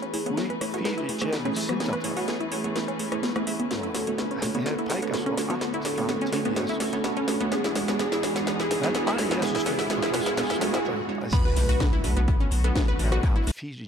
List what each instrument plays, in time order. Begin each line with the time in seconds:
Already playing: string section E3 A3 C#4 G#4 B4, soft synth lead G#4, riser
0.02 synth pluck C#4, closed hi-hat
0.14 synth pluck A3 E4 G#4 C#5, open hi-hat
0.26 synth pluck A3 B3 E4 G#4 C#5, closed hi-hat
0.37 synth pluck A3 B3 E4 G#4 C#5, snare, closed hi-hat
0.50 synth pluck B4, closed hi-hat
0.61 synth pluck A3 E4 G#4 C#5, cross-stick, open hi-hat
0.74 synth pluck A3 E4 F#4 G#4 C#5, closed hi-hat
0.85 synth pluck A3 B3 E4 G#4 B4, snare, closed hi-hat
0.98 synth pluck E4, closed hi-hat
1.09 synth pluck A3 E4 G#4 C#5, open hi-hat
1.21 synth pluck A3 B3 E4 G#4 C#5, cross-stick, closed hi-hat
1.33 synth pluck B3, snare, closed hi-hat
1.45 synth pluck A3 C#4 E4 G#4 B4, closed hi-hat
1.56 synth pluck A3 E4 G#4 E5, open hi-hat
1.69 synth pluck B3, cross-stick, closed hi-hat
1.80 synth pluck A3 B3 E4 G#4 C#5, snare, closed hi-hat
1.93 synth pluck B4, closed hi-hat
2.04 synth pluck A3 E4 G#4 C#5, open hi-hat
2.17 synth pluck A3 E4 F#4 G#4 C#5, open hi-hat
2.28 synth pluck A3 B3 E4 G#4 C#5, snare, closed hi-hat
2.40 synth pluck E4, closed hi-hat
2.52 synth pluck A3 E4 G#4 C#5, open hi-hat
2.64 synth pluck A3 B3 E4 G#4 C#5, closed hi-hat
2.75 synth pluck A3 B3 E4 G#4 B4, snare, closed hi-hat
2.88 synth pluck C#4, closed hi-hat
2.99 synth pluck A3 E4 G#4 C#5, open hi-hat
3.12 synth pluck A3 E4 G#4 B4 C#5, cross-stick, closed hi-hat
3.23 synth pluck B3, snare, closed hi-hat
3.36 synth pluck A3 B3 E4 G#4 B4, cross-stick, closed hi-hat
3.47 synth pluck A3 E4 G#4 E5, open hi-hat
3.60 synth pluck B3, closed hi-hat
3.71 string section D3 F#4, synth pluck A3 B3 D4 F#4 C#5, soft synth lead A4, snare, closed hi-hat
3.83 synth pluck E4, closed hi-hat
3.94 synth pluck A3 D4 F#4 C#5, snare, open hi-hat
4.07 synth pluck A3 B3 D4 F#4 C#5, closed hi-hat
4.18 synth pluck A3 B3 D4 F#4 C#5, snare, closed hi-hat
4.31 synth pluck C#4, closed hi-hat
4.42 synth pluck A3 D4 F#4 C#5, snare, open hi-hat
4.55 synth pluck A3 B3 D4 F#4 C#5, closed hi-hat
4.66 synth pluck A3 B3 D4 F#4 C#5, soft synth lead A4, snare, closed hi-hat
4.79 synth pluck E4, closed hi-hat
4.90 synth pluck A3 D4 F#4 C#5, snare, open hi-hat
5.02 synth pluck A3 B3 D4 F#4 C#5, closed hi-hat
5.14 synth pluck A3 B3 D4 F#4 C#5, snare, closed hi-hat
5.26 synth pluck C#4, closed hi-hat
5.37 synth pluck A3 D4 F#4 C#5, snare, open hi-hat
5.50 synth pluck A3 B3 D4 F#4 C#5, closed hi-hat
5.61 synth pluck A3 B3 D4 F#4 C#5, soft synth lead A4, snare, closed hi-hat
5.74 synth pluck E4, closed hi-hat
5.85 synth pluck A3 D4 F#4 C#5, snare, open hi-hat
5.98 synth pluck A3 B3 D4 F#4 C#5, open hi-hat
6.09 synth pluck A3 B3 D4 F#4 C#5, snare, closed hi-hat
6.21 synth pluck C#4, closed hi-hat
6.32 synth pluck A3 D4 F#4 C#5, snare, open hi-hat
6.45 synth pluck A3 B3 D4 F#4 C#5, closed hi-hat
6.56 synth pluck A3 B3 D4 F#4 C#5, soft synth lead A4, snare, closed hi-hat
6.69 synth pluck E4, closed hi-hat
6.80 synth pluck A3 D4 F#4 C#5, snare, open hi-hat
6.93 synth pluck A3 B3 D4 F#4 C#5, closed hi-hat
7.04 synth pluck A3 B3 D4 F#4 C#5, snare, closed hi-hat
7.17 synth pluck C#4, closed hi-hat
7.28 synth pluck A3 D4 F#4 C#5, snare, open hi-hat
7.40 synth pluck A3 B3 D4 F#4 C#5, closed hi-hat
7.52 string section E3 G#3 B3 G#4, synth pluck G#3 B3 D4 F#4 C#5, soft synth lead G#4, snare, closed hi-hat
7.64 synth pluck E4, snare, closed hi-hat
7.75 synth pluck G#3 D4 F#4 C#5, snare, open hi-hat
7.88 synth pluck G#3 B3 D4 F#4 C#5, snare, closed hi-hat
7.99 synth pluck G#3 B3 D4 F#4 C#5, soft synth lead G#4, snare, closed hi-hat
8.12 synth pluck E4, snare, closed hi-hat
8.23 synth pluck G#3 D4 F#4 C#5, snare, open hi-hat
8.36 synth pluck G#3 B3 D4 F#4 C#5, snare, closed hi-hat
8.47 synth pluck G#3 B3 D4 F#4 C#5, soft synth lead G#4, snare, closed hi-hat
8.60 synth pluck E4, snare, closed hi-hat
8.71 synth pluck G#3 D4 F#4 C#5, snare, open hi-hat
8.83 synth pluck G#3 B3 D4 F#4 C#5, snare, closed hi-hat
8.95 synth pluck G#3 B3 D4 F#4 C#5, soft synth lead G#4, snare, closed hi-hat
9.07 synth pluck E4, snare, closed hi-hat
9.18 synth pluck G#3 D4 F#4 C#5, snare, open hi-hat
9.31 synth pluck G#3 B3 D4 F#4 C#5, snare, closed hi-hat
9.42 synth pluck G#3 B3 D4 F#4 C#5, string section E4, soft synth lead G#4, snare, closed hi-hat
9.55 synth pluck E4, snare, closed hi-hat
9.66 synth pluck G#3 B3 D4 F#4 C#5, soft synth lead G#4, snare, open hi-hat
9.79 synth pluck E4, snare, open hi-hat
9.90 synth pluck G#3 B3 D4 F#4 C#5, soft synth lead G#4, snare, closed hi-hat
10.02 synth pluck E4, snare, closed hi-hat
10.14 synth pluck G#3 B3 D4 F#4 C#5, soft synth lead G#4, snare, open hi-hat
10.26 synth pluck E4, snare, closed hi-hat
10.37 synth pluck G#3 B3 D4 F#4 C#5, soft synth lead G#4, snare, closed hi-hat
10.50 synth pluck E4, snare, closed hi-hat
10.61 synth pluck G#3 B3 D4 F#4 C#5, soft synth lead G#4, snare, open hi-hat
10.74 synth pluck E4, snare, closed hi-hat
10.85 synth pluck G#3 D4 F#4 C#5
10.98 high tom
11.09 synth pluck G#3 D4 F#4 C#5, mid tom
11.21 mid tom
11.33 string section D3 F#3 A3 B3 F#4, synth pluck A3 B3 D4 F#4 B4, soft synth lead B4, synth bell B5, kick, closed hi-hat, crash, impact
11.45 synth pluck B4, closed hi-hat
11.56 analog synth bass B1, synth pluck A3 D4 F#4 B4, closed hi-hat, open hi-hat
11.69 synth pluck A3 D4 F#4 B4, open hi-hat
11.80 synth pluck A3 B3 D4 F#4 B4, kick, cross-stick, snare, closed hi-hat
11.93 synth pluck E4, snare, closed hi-hat
12.04 analog synth bass B1, synth pluck A3 D4 F#4 B4, closed hi-hat, open hi-hat
12.17 analog synth bass B1, synth pluck A3 B3 D4 F#4 B4, closed hi-hat
12.28 synth pluck A3 B3 D4 F#4 A4, kick, closed hi-hat
12.40 synth pluck C#4, closed hi-hat
12.51 analog synth bass B1, closed hi-hat, open hi-hat
12.64 synth pluck A3 B3 D4 F#4 A4, closed hi-hat
12.75 synth pluck A3 B3 D4 F#4 B4, kick, snare, closed hi-hat
12.88 synth pluck B4, closed hi-hat
12.99 analog synth bass A1, synth pluck A3 D4 F#4 B4, closed hi-hat, open hi-hat
13.12 synth pluck A3 D4 F#4 B4, cross-stick, closed hi-hat
13.23 synth pluck A3 B3 D4 F#4 B4, kick, closed hi-hat
13.36 synth pluck E4, closed hi-hat
13.47 analog synth bass B1, synth pluck A3 D4 F#4 B4, closed hi-hat, open hi-hat